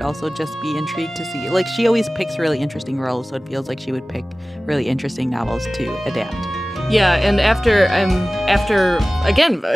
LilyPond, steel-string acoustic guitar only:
\new Staff \with { instrumentName = "Steel-string acoustic guitar" } { \time 3/4 \key bes \minor \tempo 4 = 134 << { <f bes des' f'>8 des'8 bes4 des'8 f'8 | r8 ees'8 c'2 | <ees c' ees' aes'>8 ees'8 c'4 ees'8 aes'8 | r8 c'8 a4. a'8 |
des'8 bes4 des'8 bes8 f'8 | <ees c' ees' ges'>8 c'4 ees'8 c'8 ges'8 | r2. | } \\ { bes,4. f4. | c4. ees8 c8 bes,8 | aes,4. ees4. | f,4. f4. |
bes,4. f4. | c4. ees4.~ | ees2. | } >> }